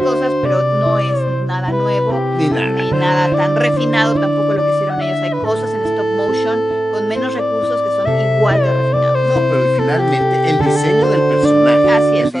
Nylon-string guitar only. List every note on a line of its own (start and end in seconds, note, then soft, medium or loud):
0.00 0.43 D3 medium
0.00 0.52 D4 soft
0.00 0.52 F#4 soft
0.43 2.91 C3 medium
0.86 1.68 E4 soft
1.28 2.08 C4 soft
1.68 2.51 E4 soft
2.10 3.00 C4 soft
2.51 3.31 E4 soft
2.91 5.41 D3 medium
3.32 4.15 E4 medium
3.74 4.56 D4 medium
4.15 4.97 E4 soft
4.58 5.50 D4 soft
4.98 5.85 E4 soft
5.42 8.06 A2 medium
5.85 6.70 E4 soft
6.28 7.16 C4 soft
6.71 7.62 E4 soft
7.16 8.95 C4 soft
7.63 8.50 E4 soft
8.07 10.62 C3 medium
8.07 10.20 A4 soft
8.51 9.34 E4 soft
8.95 9.78 C4 soft
9.36 10.70 E4 soft
9.79 10.70 C4 soft
10.20 10.60 A4 medium
10.59 12.31 D3 medium
10.59 12.31 A4 medium
11.02 11.83 F#4 medium
11.43 12.24 D4 medium
11.84 12.31 F#4 medium
12.25 12.31 D4 medium